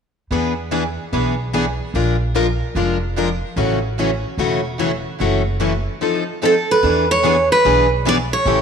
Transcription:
0.31 E2 E3 B3 D4 G#4 B4
0.71 E3 B3 D4 G#4 B4
1.12 B1 E3 B3 D4 G#4 B4
1.53 E3 B3 D4 G#4 B4
1.94 A#1 F3 G#3 D4 F4 A#4
2.35 F3 G#3 D4 F4 A#4
2.75 F1 F3 G#3 D4 F4 A#4
3.16 F3 G#3 D4 F4 A#4
3.56 A1 C#3 E3 F#3 A3 C#4 E4 F#4
3.98 C#3 E3 F#3 A3 C#4 E4 F#4
4.38 E1 C#3 E3 F#3 A3 C#4 E4 F#4
4.78 C#3 E3 F#3 A3 C#4 E4 F#4
5.19 F#1 C#3 E3 F#3 A3 C#4 E4 F#4 A4
5.60 C#3 E3 F#3 A3 C#4 E4 F#4 A4
6.01 F3 C4 D#4 A4
6.42 F3 C4 D#4 A4
6.71 B4
6.83 E2 E3 B3 D4 G#4 B4
7.11 C#5
7.23 E3 B3 D4 G#4 B4
7.52 B4
7.65 B1 E3 B3 D4 G#4 B4
8.05 E3 B3 D4 G#4 B4 D5
8.33 C#5
8.45 A1 C#3 E3 G3 A3 C#4 E4 G4 A4

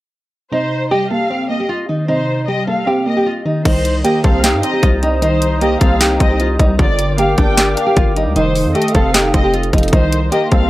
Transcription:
0.52 C3 D#4 C5
0.91 G3 G4 D#5
1.10 A#3 A4 F5
1.30 C4 G4
1.50 A#3 D#5
1.60 G4
1.69 F4
1.89 D#3 D#4
2.08 C3 D#4 C5
2.48 G3 G4 D#5
2.67 A#3 A4 F5
2.87 C4 G4
3.06 A#3 D#5
3.17 G4
3.26 F4
3.45 D#3 D#4
3.65 C2 D#3 D#4 C5 A#5 D#6, kick, closed hi-hat, crash
3.85 closed hi-hat
4.04 A#3 G4 D#5, closed hi-hat
4.24 C2 C4 A4 F5, kick, closed hi-hat
4.44 D#4 G4, snare, clap, closed hi-hat
4.54 G2
4.63 C4 D#5, closed hi-hat
4.73 G4
4.83 C2 F4, kick, closed hi-hat
5.03 G3 D#4, closed hi-hat
5.22 D#3 D#4 C5, closed hi-hat
5.42 closed hi-hat
5.61 A#3 G4 D#5, closed hi-hat
5.81 C2 C4 A4 F5, kick, closed hi-hat
6.01 D#4 G4, snare, clap, closed hi-hat
6.20 C2 C4 D#5, kick, closed hi-hat
6.30 G4
6.40 F4, closed hi-hat
6.59 C2 G3 D#4, kick, closed hi-hat
6.79 G1 D3 F4 A#4 D5 G5 D6, kick, closed hi-hat
6.99 closed hi-hat
7.18 A#3 G4 F5, closed hi-hat
7.38 G1 D4 A4 G5, kick, closed hi-hat
7.57 G4 D5, snare, clap, closed hi-hat
7.77 D4 F5, closed hi-hat
7.87 G4
7.96 G1 F4, kick, closed hi-hat
8.16 G3 D#4, closed hi-hat
8.26 D2
8.36 F1 D#3 D#4 A4 C5 F5 D#6, closed hi-hat
8.56 open hi-hat
8.65 F2
8.75 A3 G4 D#5, closed hi-hat
8.82 closed hi-hat
8.88 closed hi-hat
8.95 F1 C4 A4 F5, kick, closed hi-hat
9.14 D#4 G4, snare, clap, closed hi-hat
9.34 F1 C4 D#5, kick, closed hi-hat
9.44 G4
9.54 F4, closed hi-hat
9.63 closed hi-hat
9.73 F1 F3 D#4, kick, closed hi-hat
9.78 closed hi-hat
9.83 closed hi-hat
9.88 closed hi-hat
9.92 C2 D#3 D#4 A#4 C5 D#5 C6, kick, closed hi-hat
10.12 closed hi-hat
10.32 A#3 G4 D#5, closed hi-hat
10.52 C2 C4 A4 F5, kick, closed hi-hat

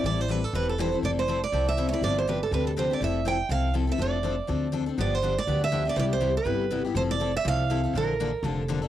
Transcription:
0.04 A1 E3 G3 C4 E4 A4 D5
0.21 C5
0.28 E3 G3 C4 E4 A4 B4
0.44 A4
0.53 E1 E3 G3 C4 E4 A4 B4
0.69 A4
0.78 E3 G3 C4 E4 A4 C5
0.92 C4 E4 A4
1.03 F1 F3 C4 E4 A4 D5
1.19 C5
1.28 F3 C4 E4 A4
1.44 D5
1.52 C2 F3 C4 E4 A4
1.69 E5
1.77 F3 C4 E4 A4
1.89 E4 A4 C#5
1.93 C4 D5
2.01 G1 C3 F3 C4 D4 G4 D5
2.18 C5
2.27 C3 F3 C4 D4 G4 B4
2.43 A4
2.51 D2 C3 F3 C4 D4 G4 B4
2.67 A4
2.77 C3 F3 C4 D4 G4 C5
2.90 C4 D4 G4 D5
3.00 F1 F3 C4 E4 A4 E5
3.25 F3 C4 E4 A4 G5
3.49 C2 F3 C4 E4 A4 F5
3.74 F3 C4 E4 A4
3.87 C4 E4 A4
3.91 E5
3.98 F1 F3 C4 D4 A4 D5
4.23 F3 C4 D4 A4
4.47 D2 F3 C4 D4 A4
4.72 F3 C4 D4 A4
4.86 C4 D4 A4
4.98 G1 D3 F3 B3 D4 G4 D5
5.15 C5
5.22 D3 F3 B3 D4 G4
5.38 D5
5.47 D2 D3 F3 B3 D4 G4
5.64 E5
5.72 D3 F3 B3 D4 G4
5.85 B3 D4 G4 D5
5.96 C2 C3 G3 B3 E4 G4 C5 D5
6.13 C5
6.21 C3 G3 B3 E4 G4
6.37 B4
6.45 G1 C3 G3 B3 E4 G4
6.71 C3 G3 B3 E4 G4
6.85 B3 E4 G4
6.95 F1 F3 C4 E4 A4 C5
7.11 D5
7.20 F3 C4 E4 A4
7.37 E5
7.45 C2 F3 C4 E4 A4 F5
7.70 F3 C4 E4 A4
7.84 C4 E4 A4
7.93 A#1 D3 F3 A#3 D4 A4
7.97 A#4
8.20 D3 F3 A#3 D4 A4
8.43 F1 D3 F3 A#3 D4 A4
8.68 D3 F3 A#3 D4 A4
8.82 A#3 D4 A4

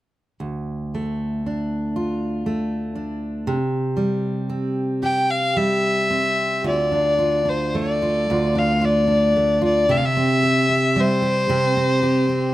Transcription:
0.40 D2
0.95 A3
1.46 D4
1.96 F4
2.46 A3
2.95 D4
3.47 C3
3.97 G3
4.49 C4
5.03 G4 G5
5.30 F5
5.56 G3 E5
6.10 C4
6.64 D2 F4 D5
6.92 D4
7.19 F4
7.45 D4 C5
7.75 A3 D5
8.02 F4
8.30 D2 F4
8.55 D4 F5
8.82 F4 D5
9.08 D4
9.36 A3
9.61 F4 D5
9.89 C3 G4 E5
9.97 F5
10.05 E5
10.17 C4
10.43 G4
10.69 C4
10.96 G3 C5
11.22 G4
11.49 C3 G4
11.77 C4
12.03 G4
12.29 C4

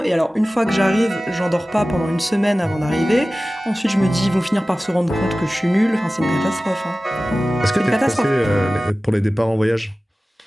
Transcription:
0.43 E5
0.66 E2 E3 G3 B3 G4 B4 E5 G5
1.09 B4 F#5
1.52 D#5
1.67 F#4 B4 D#5
1.77 D#2 D#3 F#3 B3 F#4
2.66 C#2 F#5
2.75 D2
2.83 D#2
2.89 E2 E3 G3 B3 F#4 F#5 G5 B5
3.23 B5
3.31 F#5 A5
3.71 F#5
3.86 C5 E5 G5
3.99 C2 C3 E3 G3 C4 G4
4.83 F#5
5.09 A1 A2 E3 A3 C4 A4 C5 E5 A5
5.54 C5 E5 G5
5.95 A5
6.20 F#2 E3 F#3 A#3 C#4 F#4 E5 A#5 C#6
6.63 C#5 E5 A#5
7.04 F#4 B4 D#5
7.11 G#1
7.17 A1
7.25 A#1
7.31 B1 B2 D#3 F#3 B3 F#4
7.60 B4 D#5 F#5
8.03 B4
8.15 F#4 B4 D#5
8.43 F#1 F#2 D#3 F#3 B3 F#4

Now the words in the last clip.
Et alors une fois que j'arrive, j'en dors pas pendant une semaine avant d'arriver. Ensuite je me dis, ils vont finir par se rendre compte que je suis nulle. Enfin c'est une catastrophe. Hein. Est-ce que tu es catastrophe. stressé euh, pour les départs en voyage?